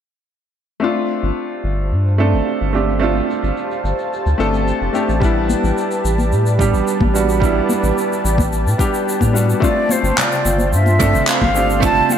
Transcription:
0.80 2.15 A3 medium
0.80 2.16 C4 medium
0.80 2.16 D4 medium
0.80 2.17 F4 medium
0.80 9.58 G4 medium
0.80 5.18 C5 medium
0.80 5.18 F5 medium
0.80 9.58 A5 medium
1.23 1.31 G1 medium
1.38 shaker soft
1.51 shaker soft
1.64 1.93 G1 medium
1.64 shaker medium
1.79 shaker soft
1.91 2.35 G2 medium
1.91 shaker soft
2.07 shaker soft
2.18 2.71 A3 medium
2.18 2.71 C4 medium
2.18 2.71 D4 medium
2.18 2.71 A4 medium
2.18 shaker medium
2.33 2.42 G1 medium
2.33 shaker soft
2.48 shaker medium
2.61 3.21 G1 medium
2.73 2.98 A3 medium
2.73 2.98 C4 medium
2.73 2.99 D4 medium
2.73 2.99 G4 medium
2.73 shaker medium
2.89 shaker soft
3.00 4.35 A3 medium
3.00 4.36 C4 medium
3.00 4.36 D4 medium
3.00 4.37 F4 medium
3.00 shaker soft
3.30 shaker medium
3.43 3.52 G1 medium
3.43 shaker soft
3.57 shaker medium
3.71 shaker soft
3.84 3.93 G1 medium
3.84 shaker medium
3.99 shaker soft
4.13 shaker soft
4.26 4.34 D2 medium
4.26 shaker soft
4.38 4.72 G1 medium
4.38 4.90 A3 medium
4.38 4.91 C4 medium
4.38 4.91 D4 medium
4.38 4.92 A4 medium
4.38 shaker medium
4.54 shaker soft
4.68 shaker medium
4.81 4.90 F1 medium
4.93 5.18 A3 medium
4.93 5.18 C4 medium
4.93 5.19 D4 medium
4.93 5.19 G4 medium
4.93 shaker medium
5.09 5.55 A1 medium
5.09 shaker soft
5.20 6.55 G3 medium
5.20 6.56 B3 medium
5.20 6.57 D4 medium
5.20 6.57 E4 loud
5.20 9.58 B4 medium
5.20 9.58 D5 medium
5.20 kick loud
5.20 shaker soft
5.49 high conga medium
5.49 shaker medium
5.64 5.72 A1 medium
5.64 shaker soft
5.78 shaker medium
5.91 shaker soft
6.04 6.33 A1 medium
6.04 shaker medium
6.18 high conga medium
6.18 shaker soft
6.32 6.75 A2 medium
6.32 shaker medium
6.46 shaker soft
6.59 7.11 G3 medium
6.59 7.11 B3 medium
6.59 7.12 D4 medium
6.59 7.12 G4 medium
6.59 kick loud
6.59 shaker medium
6.73 6.82 A1 loud
6.73 shaker soft
6.88 shaker medium
7.00 7.61 A1 medium
7.00 kick loud
7.00 high conga medium
7.14 7.38 G3 medium
7.14 7.39 B3 medium
7.14 7.39 D4 medium
7.14 7.39 F#4 medium
7.14 shaker medium
7.29 shaker soft
7.40 8.76 G3 medium
7.40 8.76 B3 medium
7.40 8.77 D4 medium
7.40 8.77 E4 medium
7.40 kick loud
7.40 shaker soft
7.69 high conga medium
7.69 shaker medium
7.83 7.92 A1 medium
7.83 shaker soft
7.98 shaker medium
8.13 shaker soft
8.25 8.68 A1 medium
8.25 shaker medium
8.38 kick loud
8.38 high conga medium
8.38 shaker soft
8.53 shaker medium
8.66 8.75 A2 medium
8.66 shaker soft
8.78 9.31 G3 medium
8.78 9.31 B3 medium
8.78 9.31 D4 medium
8.78 9.32 G4 medium
8.78 kick loud
8.78 shaker medium
8.94 shaker soft
9.09 shaker medium
9.21 9.54 A2 medium
9.21 kick medium
9.21 high conga loud
9.21 shaker soft
9.33 9.58 G3 medium
9.33 9.59 B3 medium
9.33 9.59 D4 medium
9.33 9.59 F#4 medium
9.33 shaker medium
9.50 shaker soft
9.60 10.96 A3 medium
9.60 10.96 C4 medium
9.60 10.97 D4 medium
9.60 12.18 F4 medium
9.60 10.98 F4 medium
9.60 12.18 C5 medium
9.60 12.18 G5 medium
9.60 12.18 A5 medium
9.60 kick loud
9.60 shaker soft
9.64 9.93 D5 medium
9.89 10.21 C5 medium
9.89 high conga medium
9.89 shaker medium
10.03 10.12 G1 medium
10.03 shaker soft
10.18 10.73 D5 medium
10.18 clap medium
10.18 mid tom medium
10.18 shaker medium
10.32 shaker soft
10.45 10.74 G1 medium
10.45 muted conga soft
10.45 shaker medium
10.58 high conga medium
10.58 shaker soft
10.72 11.15 G2 medium
10.72 11.31 E5 medium
10.72 shaker medium
10.86 muted conga soft
10.86 shaker soft
10.99 11.51 A3 medium
10.99 11.51 C4 medium
10.99 11.52 D4 medium
10.99 11.52 A4 medium
10.99 kick loud
10.99 mid tom medium
10.99 shaker medium
11.14 11.22 G1 medium
11.14 shaker soft
11.27 11.83 F5 loud
11.27 clap loud
11.27 shaker medium
11.41 12.02 G1 medium
11.41 kick medium
11.41 high conga medium
11.41 low conga medium
11.55 11.79 A3 medium
11.55 11.79 C4 medium
11.55 11.80 D4 medium
11.55 11.80 G4 medium
11.55 shaker medium
11.70 shaker soft
11.80 12.18 A3 medium
11.80 12.18 C4 medium
11.80 12.18 D4 medium
11.80 12.18 F4 loud
11.80 kick loud
11.80 mid tom medium
11.80 shaker medium
11.85 12.14 A5 loud
12.10 12.18 F5 loud
12.10 high conga medium
12.10 shaker medium

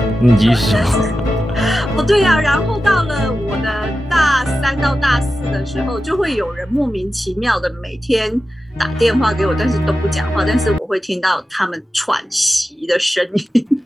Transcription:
0.00 3.52 A1 medium
0.00 0.17 A2 medium
0.00 3.45 C#3 medium
0.00 3.45 E3 medium
0.00 0.57 C#5 soft
0.00 0.57 C#6 soft
0.28 0.36 A1 medium
0.28 0.49 A2 medium
0.28 0.38 A2 medium
0.28 0.37 C#4 medium
0.28 0.37 A4 medium
0.28 0.36 E5 medium
0.61 0.69 A1 medium
0.61 0.70 A2 medium
0.61 0.81 A3 medium
0.61 0.69 C#4 soft
0.61 0.70 A4 soft
0.61 0.70 E5 soft
0.92 1.00 A1 medium
0.92 1.12 A2 medium
0.92 1.02 A2 medium
0.92 1.00 C#4 medium
0.92 1.03 A4 medium
0.92 1.01 E5 medium
0.92 2.80 D6 medium
1.23 1.31 A1 medium
1.23 1.44 A2 soft
1.23 1.33 A2 medium
1.23 1.34 C#4 medium
1.23 1.35 A4 soft
1.23 1.33 E5 soft
1.56 1.64 A1 medium
1.56 1.65 A2 medium
1.56 1.76 A2 medium
1.56 1.64 C#4 soft
1.56 1.67 A4 medium
1.56 1.64 E5 medium
1.88 1.96 A1 medium
1.88 1.96 A2 medium
1.88 2.08 A2 medium
1.88 1.96 C#4 soft
1.88 1.99 A4 soft
1.88 1.96 E5 soft
2.20 2.28 A1 medium
2.20 2.28 A2 medium
2.20 2.40 A2 medium
2.20 2.28 C#4 medium
2.20 2.30 A4 soft
2.20 2.29 E5 soft
2.52 2.60 A1 medium
2.52 2.60 A2 medium
2.52 2.72 A2 medium
2.52 2.60 C#4 soft
2.52 2.63 A4 soft
2.52 2.61 E5 soft
2.84 2.92 A1 medium
2.84 2.92 A2 soft
2.84 3.05 A2 medium
2.84 2.93 C#4 soft
2.84 2.93 A4 soft
2.84 2.93 E5 soft
3.16 3.25 A1 medium
3.16 3.24 A2 medium
3.16 3.37 A3 medium
3.16 3.24 C#4 soft
3.16 3.27 A4 soft
3.16 3.25 E5 soft
3.49 3.57 C2 medium
3.49 6.11 C2 medium
3.49 3.57 C3 medium
3.49 3.69 C3 medium
3.49 6.05 E3 medium
3.49 3.58 D4 soft
3.49 6.05 D4 medium
3.49 3.59 G4 soft
3.49 3.57 E5 soft
3.81 3.90 C2 soft
3.81 3.89 C3 soft
3.81 4.01 C3 soft
3.81 3.89 D4 soft
3.81 3.89 G4 soft
3.81 3.90 E5 soft
4.12 4.21 C2 soft
4.12 4.22 C3 soft
4.12 4.34 C3 medium
4.12 4.21 D4 soft
4.12 4.23 G4 soft
4.12 4.23 E5 soft
4.45 4.54 C2 soft
4.45 4.54 C3 soft
4.45 4.66 C3 medium
4.45 4.53 D4 soft
4.45 4.54 G4 soft
4.45 4.56 E5 soft
4.45 6.05 F#6 soft
4.77 4.85 C2 soft
4.77 4.97 C3 soft
4.77 4.86 C3 soft
4.77 4.85 D4 soft
4.77 4.86 G4 soft
4.77 4.87 E5 soft
5.10 5.18 C2 soft
5.10 5.30 C3 soft
5.10 5.19 C3 soft
5.10 5.19 D4 soft
5.10 5.19 G4 soft
5.10 5.19 E5 soft
5.42 5.50 C2 soft
5.42 5.63 C3 medium
5.42 5.52 C3 soft
5.42 5.51 D4 soft
5.42 5.53 G4 soft
5.42 5.51 E5 soft
5.75 5.83 C2 soft
5.75 5.84 C3 soft
5.75 5.95 C4 soft
5.75 5.83 D4 soft
5.75 5.86 G4 soft
5.75 5.85 E5 soft
6.09 8.76 A#1 medium
8.75 10.78 D#2 soft
8.75 10.78 D#2 medium
8.75 10.78 D#3 soft
8.75 8.95 D#3 medium
8.75 10.78 D#4 soft
8.75 10.78 F#4 soft
8.75 10.78 D#5 soft
9.08 9.27 D#4 soft
9.39 9.60 D#4 soft
9.39 10.78 D#6 soft
9.73 9.92 D#3 medium
10.05 10.24 D#3 soft
10.35 10.55 D#4 soft
10.68 10.78 D#3 medium

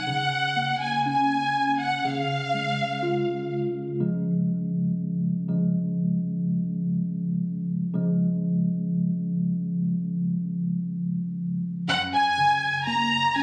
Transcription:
0.00 0.78 F#5 medium
0.07 2.00 C#3 medium
0.56 2.00 A#3 soft
0.82 1.05 G#5 medium
1.06 2.01 C#4 soft
1.06 1.76 G#5 medium
1.80 2.03 F#5 medium
2.05 3.97 C#3 medium
2.05 3.52 F5 medium
2.54 3.97 G#3 medium
3.03 3.98 F4 soft
4.00 4.66 C#3 soft
4.00 4.66 F3 soft
4.00 4.66 G#3 soft
5.49 5.94 C#3 soft
5.49 5.94 F3 soft
5.49 5.94 G#3 soft
7.94 11.84 C#3 soft
7.94 11.84 F3 soft
7.94 11.84 G#3 medium
11.88 13.43 F#2 medium
11.88 12.00 F#5 medium
12.13 12.82 G#5 loud
12.38 13.43 C#3 medium
12.87 13.43 A#3 medium
12.87 13.36 A#5 loud
13.36 13.43 C#4 medium
13.36 13.43 G#5 loud

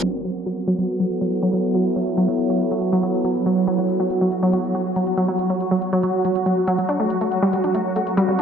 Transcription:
0.03 0.06 F#3 medium
0.03 6.89 F#3 medium
0.03 8.41 F#3 medium
0.03 8.41 F#4 medium
0.13 6.89 B3 medium
0.24 0.30 F#3 medium
0.24 6.89 A4 medium
0.35 closed hi-hat medium
0.46 0.49 F#3 medium
0.46 6.89 C#5 medium
0.46 closed hi-hat medium
0.66 0.73 F#3 loud
0.66 6.89 E4 medium
0.66 closed hi-hat medium
0.78 0.81 F#3 medium
0.78 closed hi-hat medium
0.89 closed hi-hat medium
1.00 1.05 F#3 medium
1.10 closed hi-hat medium
1.21 1.24 F#3 medium
1.21 closed hi-hat medium
1.32 closed hi-hat medium
1.43 1.48 F#3 medium
1.53 1.56 F#3 medium
1.53 closed hi-hat medium
1.64 closed hi-hat medium
1.74 1.80 F#3 medium
1.74 closed hi-hat medium
1.96 1.99 F#3 medium
1.96 closed hi-hat medium
2.07 closed hi-hat medium
2.17 2.23 F#3 medium
2.17 closed hi-hat medium
2.28 2.31 F#3 medium
2.39 closed hi-hat medium
2.50 2.55 F#3 medium
2.50 closed hi-hat medium
2.60 closed hi-hat medium
2.71 2.74 F#3 medium
2.82 closed hi-hat loud
2.92 2.98 F#3 loud
2.92 closed hi-hat medium
3.03 3.06 F#3 medium
3.03 closed hi-hat medium
3.24 3.30 F#3 medium
3.24 closed hi-hat medium
3.35 closed hi-hat medium
3.46 3.49 F#3 medium
3.46 closed hi-hat medium
3.67 3.73 F#3 medium
3.67 closed hi-hat medium
3.78 3.81 F#3 medium
3.78 closed hi-hat medium
3.89 closed hi-hat medium
4.00 4.05 F#3 medium
4.10 closed hi-hat medium
4.21 4.24 F#3 medium
4.21 closed hi-hat medium
4.32 closed hi-hat medium
4.43 4.48 F#3 loud
4.53 4.56 F#3 medium
4.53 closed hi-hat medium
4.64 closed hi-hat medium
4.75 4.80 F#3 medium
4.75 closed hi-hat medium
4.96 4.99 F#3 medium
4.96 closed hi-hat medium
5.07 closed hi-hat medium
5.17 5.23 F#3 medium
5.17 closed hi-hat medium
5.28 5.31 F#3 medium
5.39 closed hi-hat medium
5.50 5.55 F#3 medium
5.50 closed hi-hat medium
5.60 closed hi-hat medium
5.71 5.74 F#3 medium
5.82 closed hi-hat medium
5.93 5.98 F#3 loud
5.93 closed hi-hat medium
6.03 6.06 F#3 medium
6.03 closed hi-hat medium
6.25 6.30 F#3 medium
6.25 closed hi-hat medium
6.35 closed hi-hat medium
6.46 6.49 F#3 medium
6.46 closed hi-hat medium
6.67 6.73 F#3 loud
6.67 closed hi-hat medium
6.78 6.81 F#3 medium
6.78 closed hi-hat medium
6.89 6.94 D4 medium
6.89 closed hi-hat medium
7.00 7.05 A3 medium
7.10 closed hi-hat medium
7.21 7.24 A3 medium
7.21 closed hi-hat medium
7.26 8.41 C4 medium
7.32 closed hi-hat medium
7.39 7.48 G3 loud
7.39 8.41 A#4 medium
7.47 8.41 F5 medium
7.53 7.56 G3 medium
7.53 closed hi-hat medium
7.64 7.69 D4 medium
7.64 closed hi-hat medium
7.74 7.80 A3 medium
7.74 closed hi-hat medium
7.96 7.99 A3 medium
7.96 closed hi-hat medium
8.07 closed hi-hat medium
8.17 8.23 G3 loud
8.17 closed hi-hat medium
8.24 8.31 G3 medium
8.24 8.41 D5 medium

